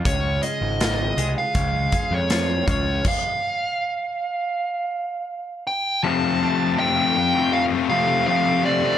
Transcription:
<<
  \new Staff \with { instrumentName = "Lead electric guitar" } { \time 4/4 \key f \major \tempo 4 = 80 des''8 ees''4~ ees''16 f''4 des''8. des''8 | f''2.~ f''8 g''8 | a''4 g''4 f''8 f''8 f''8 d''8 | }
  \new Staff \with { instrumentName = "String machine" } { \time 4/4 \key f \major r1 | r1 | <c' g' a' f''>1 | }
  \new Staff \with { instrumentName = "Clean electric guitar" } { \time 4/4 \key f \major des8 aes8 f'8 aes8 des'8 aes8 f'8 des'8 | r1 | r1 | }
  \new Staff \with { instrumentName = "Distorted electric guitar" } { \time 4/4 \key f \major r1 | r1 | <f, c f a c'>8 <c f a c'>16 <f a c'>16 <f, c f a c'>8. <f a c'>8 <f a c'>16 <c f a c'>8 <f, c f a c'>16 <f a c'>16 <c f a c'>16 <f a c'>16 | }
  \new Staff \with { instrumentName = "Picked electric bass" } { \clef bass \time 4/4 \key f \major des,8 r16 aes,,8. c,16 r16 des,8 r16 f,8. des,8 | r1 | r1 | }
  \new DrumStaff \with { instrumentName = "Drums" } \drummode { \time 4/4 <hh bd>8 hh8 <hh sn>8 hh8 <hh bd>8 <hh bd>8 <hh sn>8 <hh bd>8 | <cymc bd>4 r4 r4 r4 | r4 r4 r4 r4 | }
>>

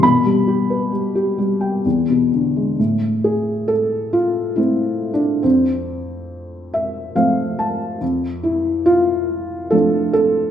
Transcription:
<<
  \new Staff \with { instrumentName = "Felt piano" } { \time 3/4 \key e \minor \tempo 4 = 69 << { r2. | \key a \minor r2. | r4. e''8 f''8 a''8 | r2. | } \\ { b''2~ b''8 r8 | r8 gis'8 a'8 f'8 \tuplet 3/2 { e'4 d'8 } | c'2 r4 | r8 e'8 f'4 a'8 a'8 | } >> }
  \new Staff \with { instrumentName = "Felt piano" } { \clef bass \time 3/4 \key e \minor b,16 g16 g'16 b'16 g16 g'16 g16 g''16 e,16 b,16 d16 gis16 | \key a \minor a,2 <a c'>4 | f,2 <f a c'>4 | f,2 <f a d'>4 | }
>>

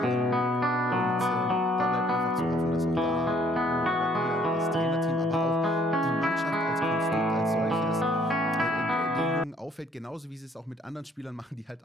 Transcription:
\new Staff \with { instrumentName = "Clean electric guitar" } { \clef bass \time 4/4 \key e \mixolydian \tempo 4 = 102 b,8 b8 d'8 fis8 b8 fis8 d'8 b8 | e,4 e8 gis8 b8 fis'8 gis8 e8 | e4 e8 gis8 cis'8 e'8 gis8 e8 | a,4 e8 b8 cis'8 e'8 b8 e8 | }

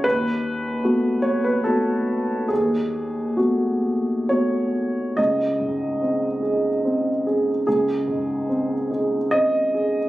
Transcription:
<<
  \new Staff \with { instrumentName = "Upright piano" } { \time 3/4 \key gis \phrygian \tempo 4 = 72 b'4. cis''16 b'16 a'4 | gis'4 fis'4 cis''4 | dis''2. | gis'2 dis''4 | }
  \new Staff \with { instrumentName = "Upright piano" } { \time 3/4 \key gis \phrygian dis,4 <a b fis'>4 <a b fis'>4 | dis,4 <a b>4 <a b fis'>4 | cis,8 gis,8 bis8 gis'8 bis8 gis'8 | cis,8 gis,8 bis8 gis'8 bis8 gis'8 | }
>>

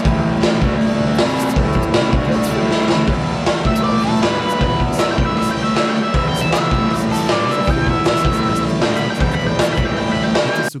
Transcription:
<<
  \new Staff \with { instrumentName = "Lead electric guitar" } { \time 4/4 \key a \major \tempo 4 = 157 r1 | r1 | r4. e''8 d''8 a'8 b'8 b'8~ | b'8 r8 \tuplet 3/2 { e''8 g''8 e''8 e''8 g''8 e''8 e''8 g''8 e''8 } |
\tuplet 3/2 { e''8 g''8 e''8 } e''4 r8 a'8 d''8 e''8 | g''8 e''2 r8 \tuplet 3/2 { g''8 b''8 g''8 } | \tuplet 3/2 { g''8 b''8 g''8 g''8 b''8 g''8 g''8 b''8 g''8 } g''4 | }
  \new Staff \with { instrumentName = "Overdriven electric guitar" } { \clef bass \time 4/4 \key a \major <a, e a>4. <d a d'>4. <c g c'>4 | <a e' a'>4. <d a d'>4 <a e' a'>4 <a, e a>8 | <e, b, e>4. <a, e a>4. <g, d g>4 | <e b e'>4. <a, e a>4. <d a d'>8 r8 |
<e, b, e>4. <a, e a>4. <g, d g>4 | <e b e'>4. <a, e a>4. <d a d'>8 r8 | <e, b, e>4. <a, e a>4. <g, d g>4 | }
  \new DrumStaff \with { instrumentName = "Drums" } \drummode { \time 4/4 <hho bd>4 <hho sn>8 bd8 hho4 <hho sn>4 | <hho bd>8 bd8 <hho sn>8 bd8 hho4 sn8 sn8 | <hho bd>8 hho8 <hho sn>8 <hho bd>8 hho8 hho8 <hho sn>8 hho8 | <hho bd>8 <hho bd>8 <hho sn>8 <hho bd>8 hho8 hho8 <hho sn>8 hho8 |
<hho bd>8 hho8 <hho sn>8 <hho bd>8 hho8 hho8 <hho sn>8 hho8 | <hho bd>8 <hho bd>8 <hho sn>8 <hho bd>8 hho8 hho8 <hho sn>8 hho8 | <hho bd>8 hho8 <hho sn>8 <hho bd>8 hho8 hho8 <hho sn>8 hho8 | }
>>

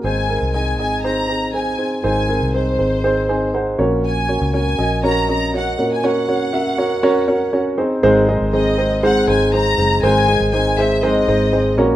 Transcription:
<<
  \new Staff \with { instrumentName = "Violin section" } { \time 4/4 \key gis \minor \tempo 4 = 120 gis''4 gis''8 gis''8 ais''4 gis''4 | gis''4 bis'2 r4 | gis''4 gis''4 ais''8 ais''8 fis''8. gis''16 | fis''2. r4 |
r4 dis''4 fis''8 gis''8 ais''4 | gis''4 gis''8 e''8 dis''4. r8 | }
  \new Staff \with { instrumentName = "Grand piano" } { \time 4/4 \key gis \minor << { r1 | r2 r8 gis''8 fis''4 | r1 | r1 |
r1 | r1 | } \\ { <bis dis' gis' bis'>8 <bis dis' gis' ais'>8 <bis dis' gis' dis''>8 <bis dis' gis' dis''>8 <bis dis' gis' bis'>8 <bis dis' gis' bis'>8 <bis dis' gis' bis'>8 <bis dis' gis' bis'>8 | <bis dis' gis' bis'>8 <bis dis' gis' ais'>8 <bis dis' gis' bis'>8 <bis dis' gis' bis'>8 <bis dis' gis' bis'>8 <bis dis' gis' bis'>8 <bis dis' gis' bis'>8 <cis' fis' ais' cis''>8~ | <cis' fis' ais' cis''>8 <cis' fis' ais' cis''>8 <cis' fis' ais' cis''>8 <cis' fis' ais' dis''>8 <cis' fis' ais' cis''>8 <cis' fis' ais' dis''>8 <cis' fis' ais' cis''>8 <cis' fis' ais' cis''>8 | <cis' fis' ais' cis''>8 <cis' fis' ais' cis''>8 <cis' fis' ais' e''>8 <cis' fis' ais' cis''>8 <cis' fis' ais' cis''>8 <cis' fis' ais' cis''>8 <cis' fis' ais' cis''>8 <bis dis' gis' bis'>8 |
<gis bis dis' gis' bis'>8 <gis bis dis' gis' dis''>8 <gis bis dis' gis' bis'>8 <gis bis dis' gis' bis'>8 <gis bis dis' gis' bis'>8 <gis bis dis' gis' bis'>8 <gis bis dis' gis' bis'>8 <gis bis dis' gis' bis'>8 | <gis bis dis' gis' bis'>8 <gis bis dis' gis' dis''>8 <gis bis dis' gis' bis'>8 <gis bis dis' gis' bis'>8 <gis bis dis' gis' bis'>8 <gis bis dis' gis' bis'>8 <gis bis dis' gis' bis'>8 <ais cis' fis' ais' cis''>8 | } >> }
  \new Staff \with { instrumentName = "Grand piano" } { \clef bass \time 4/4 \key gis \minor <gis, dis>4. r2 r8 | <gis, dis>4. r2 <ais, ais>8~ | <ais, ais>4 r2 r8 <ais, ais>8~ | <ais, ais>4 r2. |
<gis, dis>4. r2 r8 | <gis, dis>4. r2 ais,8 | }
  \new Staff \with { instrumentName = "Fingered electric bass" } { \clef bass \time 4/4 \key gis \minor gis,,8. bis,,8. gis,,2 r8 | gis,,8. bis,,8. gis,,2 ais,,8~ | ais,,8. cis,8. ais,,2 r8 | r1 |
gis,,8. gis,,4.~ gis,,16 gis,,4 fis,,8 | gis,,8. gis,,4.~ gis,,16 gis,,4 ais,,8 | }
>>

